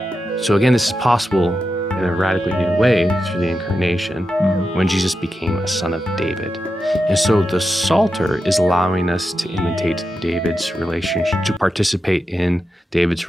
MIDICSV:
0, 0, Header, 1, 5, 480
1, 0, Start_track
1, 0, Tempo, 595829
1, 2503, Time_signature, 7, 2, 24, 8
1, 4893, Tempo, 583658
1, 9412, End_track
2, 0, Start_track
2, 0, Title_t, "Bansuri"
2, 0, Program_c, 0, 73
2, 0, Note_on_c, 0, 76, 79
2, 109, Note_on_c, 0, 73, 86
2, 121, Note_off_c, 0, 76, 0
2, 229, Note_on_c, 0, 71, 75
2, 241, Note_off_c, 0, 73, 0
2, 352, Note_on_c, 0, 69, 81
2, 364, Note_off_c, 0, 71, 0
2, 473, Note_on_c, 0, 71, 73
2, 485, Note_off_c, 0, 69, 0
2, 586, Note_on_c, 0, 73, 73
2, 598, Note_off_c, 0, 71, 0
2, 705, Note_on_c, 0, 80, 75
2, 717, Note_off_c, 0, 73, 0
2, 822, Note_off_c, 0, 80, 0
2, 1060, Note_on_c, 0, 71, 74
2, 1548, Note_on_c, 0, 73, 90
2, 1560, Note_off_c, 0, 71, 0
2, 2026, Note_on_c, 0, 75, 86
2, 2038, Note_off_c, 0, 73, 0
2, 2509, Note_on_c, 0, 73, 75
2, 2521, Note_off_c, 0, 75, 0
2, 3225, Note_off_c, 0, 73, 0
2, 3454, Note_on_c, 0, 75, 92
2, 3700, Note_on_c, 0, 68, 82
2, 3712, Note_off_c, 0, 75, 0
2, 4177, Note_off_c, 0, 68, 0
2, 4417, Note_on_c, 0, 71, 78
2, 4886, Note_on_c, 0, 72, 83
2, 4898, Note_off_c, 0, 71, 0
2, 5009, Note_off_c, 0, 72, 0
2, 5009, Note_on_c, 0, 73, 83
2, 5377, Note_on_c, 0, 75, 88
2, 5390, Note_off_c, 0, 73, 0
2, 5867, Note_on_c, 0, 73, 85
2, 5879, Note_off_c, 0, 75, 0
2, 6586, Note_off_c, 0, 73, 0
2, 6826, Note_on_c, 0, 75, 97
2, 7069, Note_on_c, 0, 68, 85
2, 7082, Note_off_c, 0, 75, 0
2, 7546, Note_off_c, 0, 68, 0
2, 7753, Note_on_c, 0, 78, 65
2, 7802, Note_on_c, 0, 76, 90
2, 7814, Note_off_c, 0, 78, 0
2, 7902, Note_on_c, 0, 75, 76
2, 7914, Note_off_c, 0, 76, 0
2, 8011, Note_off_c, 0, 75, 0
2, 8016, Note_on_c, 0, 73, 60
2, 8130, Note_off_c, 0, 73, 0
2, 8383, Note_on_c, 0, 76, 91
2, 8489, Note_on_c, 0, 75, 83
2, 8501, Note_off_c, 0, 76, 0
2, 8613, Note_off_c, 0, 75, 0
2, 8620, Note_on_c, 0, 73, 65
2, 8730, Note_off_c, 0, 73, 0
2, 8972, Note_on_c, 0, 76, 94
2, 9091, Note_on_c, 0, 75, 82
2, 9103, Note_off_c, 0, 76, 0
2, 9197, Note_off_c, 0, 75, 0
2, 9202, Note_on_c, 0, 73, 79
2, 9412, Note_off_c, 0, 73, 0
2, 9412, End_track
3, 0, Start_track
3, 0, Title_t, "Harmonium"
3, 0, Program_c, 1, 20
3, 0, Note_on_c, 1, 78, 58
3, 217, Note_on_c, 1, 73, 49
3, 226, Note_off_c, 1, 78, 0
3, 582, Note_on_c, 1, 71, 55
3, 589, Note_off_c, 1, 73, 0
3, 691, Note_on_c, 1, 73, 51
3, 704, Note_off_c, 1, 71, 0
3, 919, Note_off_c, 1, 73, 0
3, 1181, Note_on_c, 1, 71, 49
3, 1664, Note_on_c, 1, 73, 56
3, 1677, Note_off_c, 1, 71, 0
3, 2145, Note_on_c, 1, 75, 60
3, 2159, Note_off_c, 1, 73, 0
3, 2626, Note_on_c, 1, 73, 58
3, 2638, Note_off_c, 1, 75, 0
3, 3311, Note_off_c, 1, 73, 0
3, 3579, Note_on_c, 1, 75, 55
3, 3818, Note_on_c, 1, 68, 60
3, 3826, Note_off_c, 1, 75, 0
3, 4264, Note_off_c, 1, 68, 0
3, 4524, Note_on_c, 1, 71, 46
3, 5010, Note_on_c, 1, 73, 57
3, 5022, Note_off_c, 1, 71, 0
3, 5496, Note_on_c, 1, 75, 52
3, 5510, Note_off_c, 1, 73, 0
3, 5981, Note_on_c, 1, 73, 60
3, 5994, Note_off_c, 1, 75, 0
3, 6670, Note_off_c, 1, 73, 0
3, 6943, Note_on_c, 1, 75, 50
3, 7184, Note_on_c, 1, 68, 57
3, 7190, Note_off_c, 1, 75, 0
3, 7630, Note_off_c, 1, 68, 0
3, 7896, Note_on_c, 1, 76, 64
3, 8016, Note_on_c, 1, 75, 53
3, 8022, Note_off_c, 1, 76, 0
3, 8240, Note_off_c, 1, 75, 0
3, 8495, Note_on_c, 1, 76, 57
3, 8620, Note_off_c, 1, 76, 0
3, 8620, Note_on_c, 1, 75, 66
3, 8841, Note_off_c, 1, 75, 0
3, 9090, Note_on_c, 1, 76, 64
3, 9313, Note_off_c, 1, 76, 0
3, 9412, End_track
4, 0, Start_track
4, 0, Title_t, "Tanpura"
4, 0, Program_c, 2, 104
4, 0, Note_on_c, 2, 45, 50
4, 0, Note_on_c, 2, 52, 59
4, 0, Note_on_c, 2, 57, 54
4, 200, Note_off_c, 2, 57, 0
4, 200, Note_on_c, 2, 57, 49
4, 691, Note_off_c, 2, 57, 0
4, 691, Note_on_c, 2, 57, 53
4, 1176, Note_off_c, 2, 45, 0
4, 1179, Note_on_c, 2, 45, 51
4, 1670, Note_off_c, 2, 52, 0
4, 1673, Note_on_c, 2, 52, 54
4, 2165, Note_off_c, 2, 57, 0
4, 2165, Note_on_c, 2, 57, 54
4, 2653, Note_off_c, 2, 57, 0
4, 2653, Note_on_c, 2, 57, 53
4, 3139, Note_off_c, 2, 45, 0
4, 3143, Note_on_c, 2, 45, 61
4, 3625, Note_off_c, 2, 52, 0
4, 3629, Note_on_c, 2, 52, 53
4, 4126, Note_off_c, 2, 57, 0
4, 4126, Note_on_c, 2, 57, 48
4, 4610, Note_off_c, 2, 57, 0
4, 4610, Note_on_c, 2, 57, 50
4, 5094, Note_off_c, 2, 45, 0
4, 5098, Note_on_c, 2, 45, 57
4, 5589, Note_off_c, 2, 52, 0
4, 5593, Note_on_c, 2, 52, 53
4, 6087, Note_off_c, 2, 57, 0
4, 6087, Note_on_c, 2, 57, 48
4, 6580, Note_off_c, 2, 57, 0
4, 6580, Note_on_c, 2, 57, 59
4, 7070, Note_off_c, 2, 45, 0
4, 7073, Note_on_c, 2, 45, 47
4, 7558, Note_off_c, 2, 52, 0
4, 7561, Note_on_c, 2, 52, 61
4, 8053, Note_off_c, 2, 57, 0
4, 8053, Note_on_c, 2, 57, 53
4, 8537, Note_off_c, 2, 57, 0
4, 8537, Note_on_c, 2, 57, 50
4, 9025, Note_off_c, 2, 45, 0
4, 9029, Note_on_c, 2, 45, 54
4, 9205, Note_off_c, 2, 52, 0
4, 9208, Note_on_c, 2, 52, 54
4, 9412, Note_off_c, 2, 45, 0
4, 9412, Note_off_c, 2, 52, 0
4, 9412, Note_off_c, 2, 57, 0
4, 9412, End_track
5, 0, Start_track
5, 0, Title_t, "Tabla"
5, 95, Note_on_c, 9, 62, 65
5, 176, Note_off_c, 9, 62, 0
5, 334, Note_on_c, 9, 62, 48
5, 414, Note_off_c, 9, 62, 0
5, 575, Note_on_c, 9, 63, 74
5, 655, Note_off_c, 9, 63, 0
5, 1058, Note_on_c, 9, 60, 62
5, 1058, Note_on_c, 9, 64, 58
5, 1138, Note_off_c, 9, 60, 0
5, 1138, Note_off_c, 9, 64, 0
5, 1298, Note_on_c, 9, 62, 59
5, 1379, Note_off_c, 9, 62, 0
5, 1536, Note_on_c, 9, 60, 70
5, 1536, Note_on_c, 9, 64, 66
5, 1617, Note_off_c, 9, 60, 0
5, 1617, Note_off_c, 9, 64, 0
5, 1778, Note_on_c, 9, 62, 55
5, 1859, Note_off_c, 9, 62, 0
5, 2025, Note_on_c, 9, 60, 67
5, 2025, Note_on_c, 9, 64, 65
5, 2105, Note_off_c, 9, 60, 0
5, 2105, Note_off_c, 9, 64, 0
5, 2265, Note_on_c, 9, 64, 49
5, 2345, Note_off_c, 9, 64, 0
5, 2497, Note_on_c, 9, 60, 90
5, 2497, Note_on_c, 9, 64, 85
5, 2577, Note_off_c, 9, 60, 0
5, 2577, Note_off_c, 9, 64, 0
5, 2979, Note_on_c, 9, 63, 69
5, 2979, Note_on_c, 9, 64, 61
5, 3059, Note_off_c, 9, 63, 0
5, 3059, Note_off_c, 9, 64, 0
5, 3456, Note_on_c, 9, 60, 65
5, 3536, Note_off_c, 9, 60, 0
5, 3935, Note_on_c, 9, 63, 71
5, 4016, Note_off_c, 9, 63, 0
5, 4409, Note_on_c, 9, 60, 68
5, 4409, Note_on_c, 9, 64, 64
5, 4489, Note_off_c, 9, 60, 0
5, 4489, Note_off_c, 9, 64, 0
5, 4884, Note_on_c, 9, 60, 78
5, 4884, Note_on_c, 9, 64, 58
5, 4966, Note_off_c, 9, 60, 0
5, 4966, Note_off_c, 9, 64, 0
5, 5131, Note_on_c, 9, 62, 51
5, 5213, Note_off_c, 9, 62, 0
5, 5370, Note_on_c, 9, 62, 63
5, 5452, Note_off_c, 9, 62, 0
5, 5494, Note_on_c, 9, 62, 57
5, 5576, Note_off_c, 9, 62, 0
5, 5616, Note_on_c, 9, 37, 58
5, 5698, Note_off_c, 9, 37, 0
5, 5734, Note_on_c, 9, 62, 56
5, 5816, Note_off_c, 9, 62, 0
5, 5859, Note_on_c, 9, 60, 91
5, 5859, Note_on_c, 9, 64, 88
5, 5941, Note_off_c, 9, 60, 0
5, 5941, Note_off_c, 9, 64, 0
5, 6341, Note_on_c, 9, 63, 61
5, 6341, Note_on_c, 9, 64, 64
5, 6423, Note_off_c, 9, 63, 0
5, 6423, Note_off_c, 9, 64, 0
5, 6580, Note_on_c, 9, 60, 62
5, 6663, Note_off_c, 9, 60, 0
5, 6700, Note_on_c, 9, 37, 56
5, 6782, Note_off_c, 9, 37, 0
5, 6820, Note_on_c, 9, 62, 67
5, 6902, Note_off_c, 9, 62, 0
5, 7059, Note_on_c, 9, 62, 48
5, 7141, Note_off_c, 9, 62, 0
5, 7299, Note_on_c, 9, 63, 69
5, 7381, Note_off_c, 9, 63, 0
5, 7777, Note_on_c, 9, 60, 70
5, 7777, Note_on_c, 9, 64, 63
5, 7859, Note_off_c, 9, 60, 0
5, 7859, Note_off_c, 9, 64, 0
5, 8259, Note_on_c, 9, 62, 76
5, 8341, Note_off_c, 9, 62, 0
5, 8379, Note_on_c, 9, 62, 49
5, 8462, Note_off_c, 9, 62, 0
5, 8498, Note_on_c, 9, 37, 64
5, 8580, Note_off_c, 9, 37, 0
5, 8618, Note_on_c, 9, 62, 54
5, 8701, Note_off_c, 9, 62, 0
5, 8740, Note_on_c, 9, 62, 65
5, 8822, Note_off_c, 9, 62, 0
5, 8862, Note_on_c, 9, 62, 57
5, 8945, Note_off_c, 9, 62, 0
5, 8978, Note_on_c, 9, 37, 53
5, 9060, Note_off_c, 9, 37, 0
5, 9095, Note_on_c, 9, 62, 60
5, 9177, Note_off_c, 9, 62, 0
5, 9211, Note_on_c, 9, 60, 92
5, 9211, Note_on_c, 9, 64, 78
5, 9294, Note_off_c, 9, 60, 0
5, 9294, Note_off_c, 9, 64, 0
5, 9412, End_track
0, 0, End_of_file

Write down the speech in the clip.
so, again, this is possible in a radically new way through the incarnation mm-hmm. when Jesus became a son of David. And so the Psalter is allowing us to imitate David's relationship, to participate in David's